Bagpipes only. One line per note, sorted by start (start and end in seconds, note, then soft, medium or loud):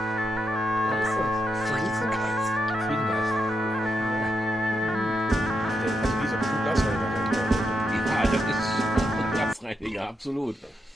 0.00 9.53 A2 medium
0.00 6.04 A3 medium
0.00 0.18 B4 medium
0.18 0.37 A4 medium
0.37 0.47 B4 medium
0.47 0.55 D5 medium
0.55 0.92 C#5 medium
0.92 1.07 A4 loud
1.07 1.11 E5 medium
1.11 1.47 C#5 medium
1.47 1.61 B4 medium
1.61 2.02 A4 medium
1.61 1.65 C#5 medium
2.02 2.09 B4 medium
2.09 2.16 C#5 medium
2.16 2.38 B4 medium
2.38 2.56 C#5 loud
2.56 2.70 D5 medium
2.70 2.75 F#5 medium
2.75 2.82 E5 medium
2.82 2.89 F#5 medium
2.89 3.12 E5 medium
3.12 3.31 D5 loud
3.31 3.36 C#5 medium
3.36 3.41 C#5 medium
3.36 3.39 D5 medium
3.41 3.49 C#5 medium
3.49 3.75 B4 medium
3.75 3.79 C#5 medium
3.79 3.85 B4 medium
3.85 4.88 A4 medium
4.88 4.95 F#4 medium
4.95 5.32 E4 loud
5.32 5.47 D4 loud
5.47 5.65 C#4 medium
5.47 5.50 E4 medium
5.65 6.04 B3 medium
5.65 5.69 E4 medium
6.04 6.22 A3 medium
6.22 6.41 B3 medium
6.41 6.77 C#4 loud
6.77 6.90 A3 medium
6.90 6.95 D4 medium
6.95 7.31 C#4 medium
7.31 7.48 B3 medium
7.48 7.59 A3 medium
7.59 7.65 G3 medium
7.65 7.87 A3 medium
7.87 8.23 B3 medium
8.23 8.38 C#4 medium
8.38 8.59 D4 medium
8.38 8.40 E4 medium
8.59 8.95 E4 medium
8.95 9.13 C#4 medium
9.13 9.32 E4 medium
9.32 9.53 D4 medium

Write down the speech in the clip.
Was ist das? Friesengeist. Friesengeist. Hatte, hatte Lisa bestimmt Glasreiniger reingetan. Also. Ja, das ist Glasreiniger, absolut.